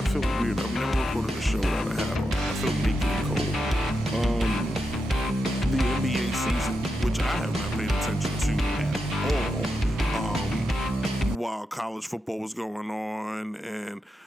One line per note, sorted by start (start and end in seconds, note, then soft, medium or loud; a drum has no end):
0.06 0.22 G1 medium
0.06 0.21 C3 medium
0.06 0.22 G3 medium
0.06 kick medium
0.22 0.55 G1 loud
0.22 0.39 C3 medium
0.22 0.40 G3 medium
0.22 0.40 C4 medium
0.22 kick loud
0.22 open hi-hat medium
0.41 0.57 C3 medium
0.41 0.57 G3 medium
0.56 0.73 C2 medium
0.56 0.74 C3 medium
0.56 0.74 G3 medium
0.56 snare loud
0.56 open hi-hat medium
0.74 0.91 C#2 medium
0.74 0.92 C3 medium
0.74 0.92 G3 medium
0.74 0.93 C4 loud
0.93 1.08 D1 medium
0.93 1.10 D2 medium
0.93 1.10 A2 medium
0.93 1.10 D3 loud
0.93 kick loud
0.93 open hi-hat medium
1.09 1.25 D1 medium
1.09 1.26 D2 medium
1.09 1.27 A2 medium
1.26 1.43 D1 medium
1.26 1.44 D2 medium
1.26 1.44 A2 medium
1.26 snare loud
1.26 open hi-hat medium
1.45 1.61 A1 medium
1.45 1.62 D2 medium
1.45 1.62 A2 medium
1.45 kick medium
1.63 1.95 A1 medium
1.63 1.80 D2 medium
1.63 1.80 A2 medium
1.63 1.80 D3 medium
1.63 kick loud
1.63 open hi-hat medium
1.81 1.96 D2 medium
1.81 1.96 A2 medium
1.96 2.13 D1 medium
1.96 2.14 D2 medium
1.96 2.14 A2 medium
1.96 snare medium
2.14 2.30 D1 medium
2.14 2.31 D2 medium
2.14 2.31 A2 medium
2.14 floor tom medium
2.32 2.48 G1 medium
2.32 2.49 G2 medium
2.32 2.49 D3 medium
2.32 2.49 G3 medium
2.32 kick loud
2.32 open hi-hat medium
2.32 crash medium
2.48 2.65 G1 medium
2.48 2.65 G2 medium
2.48 2.66 D3 medium
2.66 2.83 G1 medium
2.66 2.82 G2 medium
2.66 2.83 D3 medium
2.66 snare loud
2.66 open hi-hat medium
2.85 3.01 D1 medium
2.85 3.00 G2 medium
2.85 3.00 D3 medium
2.85 kick medium
3.01 3.34 D1 medium
3.01 3.18 G2 medium
3.01 3.18 D3 medium
3.01 3.19 G3 medium
3.01 kick loud
3.01 open hi-hat medium
3.20 3.35 G2 medium
3.20 3.35 D3 medium
3.36 3.52 G1 medium
3.36 3.52 G2 medium
3.36 3.52 D3 medium
3.36 snare loud
3.36 open hi-hat medium
3.54 3.70 C#2 medium
3.54 3.70 G2 medium
3.54 3.71 D3 medium
3.54 3.71 G3 medium
3.71 3.87 D1 medium
3.71 3.88 D2 medium
3.71 3.88 A2 medium
3.71 3.89 D3 loud
3.71 kick loud
3.71 open hi-hat medium
3.89 4.05 D1 medium
3.89 4.05 D2 medium
3.89 4.05 A2 medium
4.06 4.22 D1 medium
4.06 4.22 D2 medium
4.06 4.23 A2 medium
4.06 snare loud
4.06 open hi-hat medium
4.24 4.40 A1 medium
4.24 4.40 D2 medium
4.24 4.40 A2 medium
4.24 kick medium
4.41 4.73 A1 loud
4.41 4.58 D2 medium
4.41 4.58 A2 medium
4.41 4.58 D3 loud
4.41 kick loud
4.41 open hi-hat medium
4.59 4.74 D2 medium
4.59 4.75 A2 medium
4.76 4.92 D1 medium
4.76 4.92 D2 medium
4.76 4.92 A2 medium
4.76 snare loud
4.76 open hi-hat medium
4.93 5.09 D1 medium
4.93 5.09 D2 medium
4.93 5.09 A2 medium
5.10 5.27 C2 medium
5.10 5.27 C3 medium
5.10 5.27 G3 medium
5.10 5.28 C4 medium
5.10 kick loud
5.10 open hi-hat medium
5.28 5.44 C2 loud
5.28 5.44 C3 medium
5.28 5.44 G3 medium
5.45 5.61 C2 medium
5.45 5.61 C3 medium
5.45 5.61 G3 medium
5.45 snare loud
5.45 open hi-hat medium
5.62 5.79 G1 medium
5.62 5.78 C3 medium
5.62 5.78 G3 medium
5.62 kick medium
5.79 6.12 G1 medium
5.79 5.95 C3 medium
5.79 5.96 G3 medium
5.79 5.96 C4 medium
5.79 kick loud
5.79 open hi-hat medium
5.96 6.13 C3 medium
5.96 6.13 G3 medium
6.14 6.31 C2 medium
6.14 6.31 C3 medium
6.14 6.31 G3 medium
6.14 snare loud
6.14 open hi-hat medium
6.33 6.49 C2 medium
6.33 6.49 C3 medium
6.33 6.50 G3 medium
6.33 6.50 C4 medium
6.50 6.66 D1 medium
6.50 6.67 D2 medium
6.50 6.67 A2 medium
6.50 6.67 D3 medium
6.50 kick loud
6.50 open hi-hat medium
6.67 6.83 D1 medium
6.67 6.83 D2 medium
6.67 6.84 A2 medium
6.85 7.01 D1 medium
6.85 7.01 D2 medium
6.85 7.01 A2 medium
6.85 snare loud
6.85 open hi-hat medium
7.03 7.19 A1 medium
7.03 7.18 D2 medium
7.03 7.18 A2 medium
7.03 kick medium
7.20 7.52 A1 medium
7.20 7.36 D2 medium
7.20 7.37 A2 medium
7.20 7.37 D3 loud
7.20 kick loud
7.20 open hi-hat medium
7.37 7.53 D2 medium
7.37 7.53 A2 medium
7.54 7.70 D1 medium
7.54 7.71 D2 medium
7.54 7.71 A2 medium
7.54 snare loud
7.54 open hi-hat medium
7.71 7.88 D1 medium
7.71 7.88 D2 medium
7.71 7.88 A2 medium
7.89 8.06 G1 medium
7.89 8.06 G2 medium
7.89 8.06 D3 medium
7.89 8.07 G3 medium
7.89 kick loud
7.89 open hi-hat medium
8.07 8.23 G1 medium
8.07 8.23 G2 medium
8.07 8.23 D3 medium
8.25 8.41 G1 medium
8.25 8.40 G2 medium
8.25 8.41 D3 medium
8.25 snare loud
8.25 open hi-hat medium
8.42 8.58 D1 medium
8.42 8.57 G2 medium
8.42 8.58 D3 medium
8.42 kick medium
8.59 8.92 D1 medium
8.59 8.75 G2 medium
8.59 8.76 D3 medium
8.59 8.76 G3 medium
8.59 kick loud
8.59 open hi-hat medium
8.77 8.93 G2 medium
8.77 8.93 D3 medium
8.94 9.11 G1 medium
8.94 9.10 G2 medium
8.94 9.10 D3 medium
8.94 snare loud
8.94 open hi-hat medium
9.12 9.28 G1 medium
9.12 9.28 G2 medium
9.12 9.29 D3 medium
9.12 9.29 G3 loud
9.29 9.45 D1 medium
9.29 9.46 D2 medium
9.29 9.46 A2 medium
9.29 9.46 D3 medium
9.29 kick loud
9.29 open hi-hat medium
9.45 9.62 D1 medium
9.45 9.63 D2 medium
9.45 9.63 A2 medium
9.63 9.80 D1 medium
9.63 9.80 D2 medium
9.63 9.80 A2 medium
9.63 snare loud
9.63 open hi-hat medium
9.82 9.98 A1 medium
9.82 9.98 D2 medium
9.82 9.98 A2 medium
9.82 kick medium
9.99 10.32 A1 loud
9.99 10.16 D2 medium
9.99 10.16 A2 medium
9.99 10.16 D3 medium
9.99 kick loud
9.99 open hi-hat medium
10.17 10.33 D2 medium
10.17 10.33 A2 medium
10.34 10.50 D1 medium
10.34 10.50 D2 medium
10.34 10.51 A2 medium
10.34 snare loud
10.34 open hi-hat medium
10.51 10.67 B1 medium
10.51 10.68 D2 medium
10.51 10.68 A2 medium
10.69 10.85 C2 loud
10.69 10.86 C3 medium
10.69 10.86 G3 medium
10.69 10.86 C4 loud
10.69 kick loud
10.69 open hi-hat medium
10.85 11.02 C2 medium
10.85 11.02 C3 medium
10.85 11.03 G3 medium
11.03 11.20 C2 medium
11.03 11.20 C3 medium
11.03 11.20 G3 medium
11.03 snare loud
11.03 open hi-hat medium
11.21 11.35 G1 medium
11.21 11.35 C3 medium
11.21 11.35 G3 medium
11.21 kick medium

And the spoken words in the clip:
I feel weird. I've never recorded a show without a hat on. I feel naked and cold. Um, the NBA season, which I have not paid attention to at all, um, while college football was going on and.